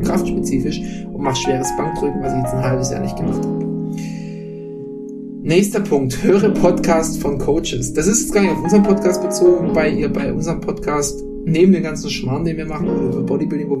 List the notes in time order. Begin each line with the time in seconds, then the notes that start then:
0.01 F3 G#3
0.05 A#3 C#4 F4
1.25 A#5
1.45 F#5
1.64 G#5
1.84 G#5
2.24 F5
2.44 D#5
2.64 C#5
3.20 E3 G#3 B3
3.27 C#4 G4
3.35 G#4
6.41 E3 G#3 B3
6.46 C#4 D4
6.55 D#4
8.45 A#5
8.65 G#5
8.85 G#4 E5
9.05 F#4 D#5
9.25 D#5
9.45 E4 C#5
9.61 F3 G#3 A#3
9.67 C#4 G#4
12.80 F3 G#3 A#3
12.86 C#4 A#4